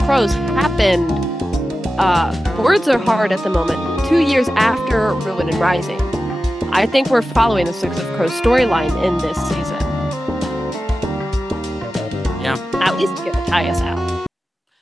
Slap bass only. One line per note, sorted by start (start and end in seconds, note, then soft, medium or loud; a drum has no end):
0.00 0.48 C#2 loud
0.48 1.01 B1 medium
1.10 1.21 C#2 medium
1.41 1.52 F2 medium
1.54 1.68 C#3 medium
1.71 muted slap bass stroke soft
1.85 2.11 B1 medium
2.16 2.42 D#2 medium
2.45 2.72 F#2 medium
2.94 3.05 A#2 medium
3.07 3.33 F#3 medium
3.69 4.36 F2 medium
4.47 4.73 F2 medium
4.78 muted slap bass stroke soft
4.90 5.17 D#2 loud
5.39 5.50 D#2 medium
5.53 5.79 D2 medium
6.13 6.28 D#2 medium
6.44 muted slap bass stroke soft
6.61 6.87 D#2 medium
7.06 7.20 D#3 medium
7.35 7.62 C#2 medium
7.84 7.95 F2 medium
7.97 8.23 C#3 medium
8.58 9.25 C2 medium
9.36 9.63 C2 medium
9.80 10.07 D#2 loud
10.28 10.40 D#2 medium
10.42 10.68 D2 medium
11.03 11.17 D#2 medium
11.34 muted slap bass stroke soft
11.51 11.77 D#2 medium
11.82 11.94 A#2 medium
11.95 12.10 A2 medium
12.13 12.25 G2 medium
12.25 12.51 F#2 medium
12.73 12.85 A#2 medium
12.86 13.13 F#3 medium
13.47 14.14 F2 medium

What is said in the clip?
Crows happened. Uh, words are hard at the moment. Two years after Ruin and Rising, I think we're following the Six of Crows storyline in this season. yeah, At least to get Matthias out.